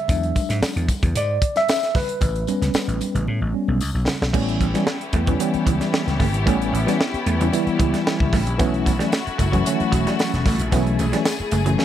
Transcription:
Already playing: E5
0.08 E2 F#3 G#3 D4, kick, closed hi-hat, tambourine, muted conga, low conga
0.23 closed hi-hat, muted conga
0.35 kick, closed hi-hat, tambourine, high conga
0.49 G#2, snare, closed hi-hat
0.62 muted slap bass stroke, snare, tambourine
0.76 E2, closed hi-hat
0.88 kick, closed hi-hat, tambourine, high conga
1.03 E2, kick, closed hi-hat, low conga
1.15 G#2 D5, closed hi-hat, tambourine
1.42 kick, closed hi-hat
1.56 E5, snare, closed hi-hat, high conga
1.68 snare, tambourine, muted conga
1.83 snare, closed hi-hat
1.95 B4, kick, snare, open hi-hat, tambourine, high conga, low conga
2.09 closed hi-hat
2.21 A1, kick, closed hi-hat, tambourine, low conga
2.36 closed hi-hat
2.47 G3 B3 C#4, closed hi-hat, tambourine, high conga
2.62 C#2, snare, closed hi-hat
2.74 muted slap bass stroke, snare, tambourine
2.88 A1, closed hi-hat, muted conga
3.01 closed hi-hat, tambourine, high conga
3.15 A1, closed hi-hat, low conga
3.27 A2, muted conga
3.41 A1
3.54 G3 B3 C#4
3.68 B1, high conga
3.81 C#2, tambourine
3.95 B1
4.07 snare, tambourine, high conga, low conga
4.22 B1, snare
4.33 A1 E3 G3 A3 B3 C#4 E4 G4, kick, crash
4.49 closed hi-hat
4.61 A1, muted clean electric guitar stroke, kick, closed hi-hat, high conga
4.74 E3 G3 B3 C#4, snare, closed hi-hat
4.87 muted clean electric guitar stroke, snare
5.01 closed hi-hat
5.13 E2 A3 B3 E4, kick, closed hi-hat, high conga
5.27 E3 G3 B3 C#4, kick, closed hi-hat, low conga
5.39 E3 G3 B3 C#4, muted clean electric guitar stroke, closed hi-hat, muted conga
5.54 muted slap bass stroke, closed hi-hat, muted conga
5.67 C#2 E3, kick, closed hi-hat
5.80 G3, snare, closed hi-hat, high conga
5.93 snare, muted conga
6.06 C#2, snare, closed hi-hat, muted conga
6.20 G1 A3, kick, snare, open hi-hat, high conga, low conga
6.34 G#1, closed hi-hat
6.46 A1 E3 G3 A3 B3 C#4, kick, closed hi-hat
6.61 closed hi-hat, muted conga
6.73 A1, muted clean electric guitar stroke, closed hi-hat, high conga
6.86 E3 G3 B3 C#4, snare, closed hi-hat
6.99 B3 C#4, muted clean electric guitar stroke, snare, muted conga
7.14 muted slap bass stroke, closed hi-hat, muted conga
7.26 E2 A3 B3 C#4, closed hi-hat, high conga
7.40 E3 G3 B3 C#4, closed hi-hat, low conga
7.52 E3 G3 B3 E4, muted clean electric guitar stroke, closed hi-hat, muted conga
7.67 muted slap bass stroke, closed hi-hat, muted conga
7.79 C#2 E3, kick, closed hi-hat
7.93 G3, snare, closed hi-hat, high conga
8.07 snare
8.20 C#2, kick, muted conga
8.33 A1 A3, kick, snare, open hi-hat, high conga, low conga
8.47 A#1, closed hi-hat
8.58 B1 E3 F#3 A3 B3 C#4 F#4, kick, closed hi-hat, tambourine
8.74 closed hi-hat
8.86 B1, muted clean electric guitar stroke, kick, closed hi-hat, tambourine, high conga
8.99 E3 F#3 G3 A3 C#4, snare, closed hi-hat
9.12 A3 B3, muted clean electric guitar stroke, snare, tambourine, muted conga
9.27 muted slap bass stroke, closed hi-hat, muted conga
9.38 F#1 A3 C#4, kick, closed hi-hat, tambourine, high conga
9.52 E3 F#3 A3 C#4, kick, closed hi-hat, low conga
9.65 D3 F#3 A3 C#4, muted clean electric guitar stroke, closed hi-hat, tambourine, muted conga
9.72 E3
9.80 muted slap bass stroke, closed hi-hat, muted conga
9.92 E1 F#3, kick, closed hi-hat, tambourine
10.07 G3, snare, closed hi-hat, high conga
10.19 snare, tambourine, muted conga
10.33 E1, snare, closed hi-hat
10.45 A1 A3, kick, snare, open hi-hat, tambourine, high conga, low conga
10.59 A#1, closed hi-hat
10.72 B1 E3 F#3 A3 B3 C#4 G#4, kick, closed hi-hat, tambourine, low conga
10.87 closed hi-hat
10.99 B1, muted clean electric guitar stroke, closed hi-hat, tambourine, high conga
11.12 E3 F#3 G3 A3 C#4, snare, closed hi-hat
11.25 A3, muted clean electric guitar stroke, snare, tambourine, muted conga
11.40 muted slap bass stroke, muted conga
11.51 F#1 A3 C#4, closed hi-hat, tambourine, high conga
11.66 E3 F#3 A3 C#4, closed hi-hat, low conga
11.78 D#3 F#3 A3 C#4, muted clean electric guitar stroke, snare, muted conga

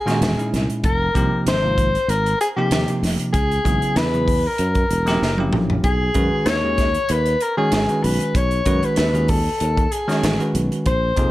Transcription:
Already playing: G#4
0.06 A#2 D#3 G#3 C#4 F#4, snare, closed hi-hat
0.21 E1, snare, closed hi-hat
0.38 A#2 G#3 C#4 D#4 E4, closed hi-hat
0.54 C2, snare, closed hi-hat
0.70 closed hi-hat
0.84 F1 A#4, kick, closed hi-hat
1.15 C2 C3 F3 A#3 D#4 G4, kick, closed hi-hat
1.47 G#1 C5, snare, closed hi-hat
1.63 C3 F3 A#3 D#4 F4
1.78 kick, closed hi-hat
1.95 D#4 G#4, closed hi-hat
2.08 G#1 A#4, closed hi-hat
2.26 closed hi-hat
2.41 G#4, closed hi-hat
2.57 C3 F3 A#3 D#4 G4
2.71 D#2, snare, closed hi-hat
2.88 C3 F3 A#3 D#4 G4, closed hi-hat
3.03 F1, snare, open hi-hat
3.19 closed hi-hat
3.33 C#2 G#4, kick, closed hi-hat
3.51 closed hi-hat
3.64 G#1 C#3 F#3 B3 E4 G#4, kick, closed hi-hat
3.82 closed hi-hat
3.96 E2 B4, snare, closed hi-hat
4.13 C#3 F#3 B3 E4 G#4, closed hi-hat
4.28 kick, open hi-hat
4.45 E4 A#4 B4
4.58 F#2, closed hi-hat
4.75 kick, closed hi-hat
4.91 E1, closed hi-hat
5.06 F#3 A#3 C#4 E4 G4, snare, closed hi-hat
5.22 F#1, snare
5.38 F#3 A#3 C#4 E4 G4, high tom
5.53 A#1, mid tom
5.70 floor tom
5.84 B1 G#4, kick, closed hi-hat
6.14 F#2 D#3 G#3 C#4 F#4 B4, kick, closed hi-hat
6.32 muted fretless electric bass stroke
6.46 D#2 C#5, snare, closed hi-hat
6.63 D#3 G#3 C#4 F#4 G#4
6.78 kick, snare, closed hi-hat
6.94 F#4 B4, closed hi-hat
7.09 D#2 B4, closed hi-hat
7.26 closed hi-hat
7.41 A#4, closed hi-hat
7.57 D#3 G#3 C#4 F#4 G#4 C#5
7.72 G#1, snare, closed hi-hat
7.88 D#3 G#3 C#4 F#4 B4, closed hi-hat
8.03 B1 B4, open hi-hat
8.20 closed hi-hat
8.35 B1 C#5, kick, closed hi-hat
8.51 closed hi-hat
8.65 F#2 D#3 G#3 C#4 F#4 B4, kick, closed hi-hat
8.83 B4, muted fretless electric bass stroke, closed hi-hat
8.96 D#2, snare, closed hi-hat
9.14 D#3 G#3 C#4 F#4 G#4, closed hi-hat
9.28 A4, kick, open hi-hat
9.45 F#4 B4
9.60 D#2, closed hi-hat
9.77 kick, closed hi-hat
9.92 G#4, closed hi-hat
10.08 D#3 G#3 C#4 F#4 C#5, snare, closed hi-hat
10.23 A1, snare, closed hi-hat
10.39 D#3 G#3 C#4 F#4 B4, closed hi-hat
10.55 B1, closed hi-hat
10.72 closed hi-hat
10.86 A#1 C5, kick, closed hi-hat
11.16 F2 C3 F3 A#3 D#4 G#4, kick, closed hi-hat

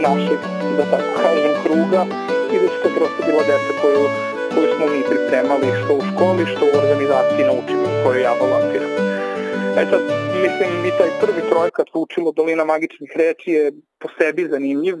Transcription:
0.04 F#3 A3 D4 F#4 A4
0.25 A3 D4 F#4 B4
0.42 F#3 A3 D4 F#4 C#5
0.60 F#3 A3 D4 F#4 B4
0.80 F#3 A3 D4 F#4
0.98 A3 D4 F#4 A4
1.16 G3 B3 E4 G4 D5
1.37 B3 E4 G4 D5
1.54 G3 B3 E4 G4 C#5
1.71 G3 B3 E4 G4 B4
1.92 G3 B3 E4 G4 A4
2.10 B3 E4 G4
2.28 A3 C#4 E4 B4
2.43 G4
2.48 C#4 E4 A4 B4
2.66 A3 C#4 E4 B4
2.84 A3 C#4 E4 B4 C#5
3.04 A3 C#4 E4 B4 D5
3.21 C#4 E4 B4 E5
3.38 A2 A3 C#4 E4 A4 C#5
3.59 C#4 E4 A4
3.77 A3 C#4 E4 A4 D5
3.95 A2 A3 C#4 E4 A4 C#5
4.15 A3 C#4 E4 A4
4.33 C#4 E4 A4 B4
4.51 B3 D4 F#4 A4 B4
4.70 D4 F#4 B4
4.87 B3 D4 F#4 B4 C#5
5.05 B3 D4 F#4 B4
5.27 B3 D4 F#4 B4
5.44 D4 F#4 A4 B4
5.62 A2 G3 C#4 E4 G4 B4 C#5
5.66 B4
5.82 C#4 E4 G4 C#5
6.00 G3 C#4 E4 G4 D5
6.17 A2 G3 C#4 E4 G4 C#5 D5
6.22 C#5
6.37 G3 C#4 E4 G4 B4
6.55 C#4 E4 G4 A4
6.73 D2 A2 D3 A3 D4 F#4 D5
6.94 D3 A3 D4 F#4
7.12 D3 A3 D4 F#4
7.29 D2 A2 D3 A3 D4 F#4
7.50 D3 A3 D4 F#4
7.67 D3 A3 D4 F#4
7.84 D2 A2 D3 A3 D4 F#4 A4
8.05 D3 A3 D4 F#4 B4
8.22 D3 A3 D4 F#4 C#5
8.40 D2 A2 D3 A3 D4 F#4 D5
8.61 D3 A3 D4 F#4 B4
8.79 D3 A3 D4 F#4 A4
8.96 G3 B3 D4 G4 B4
9.16 B3 D4 G4
9.35 G3 B3 D4 G4 A4
9.52 G3 B3 D4 G4 B4
9.73 G3 B3 D4 G4
9.91 B3 D4 G4 B4
10.08 D2 A2 D3 A3 D4 F#4 D5
10.28 D3 A3 D4 F#4 D5
10.46 D3 A3 D4 F#4 F#5
10.64 D2 A2 D3 A3 D4 F#4 D5
10.85 D3 A3 D4 F#4
11.02 D3 A3 D4 F#4 C#5
11.20 A2 E3 A3 C#4 E4 B4
11.39 A3 C#4 E4 A4
11.57 E3 A3 C#4 E4 A4

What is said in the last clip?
našeg, da tako kažem, kruga i da su to prosto bila deca koju, koju smo mi pripremali što u školi, što u organizaciji naučime u kojoj ja volontiram. E sad, mislim, i taj prvi projekat Vučilo Dolina magičnih reči je po sebi zanimljiv,